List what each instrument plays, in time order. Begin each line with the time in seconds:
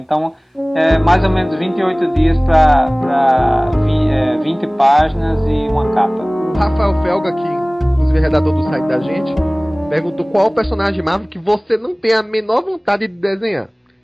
0.56 trombone C#4
0.89 upright bass G#1, grand piano F3 A#3 C4 G#4, trombone D#4
1.62 trombone F4
2.16 upright bass F1
2.33 trombone C4
2.87 upright bass A#1
3.01 grand piano F3 A#3 C4 G#4
3.37 upright bass G#1, grand piano F3 A#3 C4 G#4, trombone F4
3.72 upright bass G#1, grand piano F#3 C4 G#4 A4, trombone D#4
4.43 trombone G#3
4.98 upright bass F#1
5.14 trombone A3
5.69 upright bass C2
5.82 grand piano F#3 A3 C4 G#4
6.19 grand piano F#3 A3 C4 D#4, trombone F#4
6.54 upright bass C#2, grand piano D#3 G3 C4 F4, trombone D#4
7.26 trombone F4
7.81 upright bass C2
7.97 trombone D#4
8.31 upright bass F2
8.65 grand piano D#3 G3 C4 D#4
9.00 grand piano D#3 G3 C4 F4, trombone C#4
9.35 upright bass D#2, grand piano D#3 E3 G3 C#5, trombone D#4
9.73 trombone D4
10.09 trombone C#4
10.45 trombone D#4
10.63 upright bass C#2
10.78 upright bass E2
11.13 upright bass D#2
11.47 upright bass D#2, grand piano D#3 G3 C#4 E4
11.82 upright bass C#2, grand piano D#3 G3 C#4 E4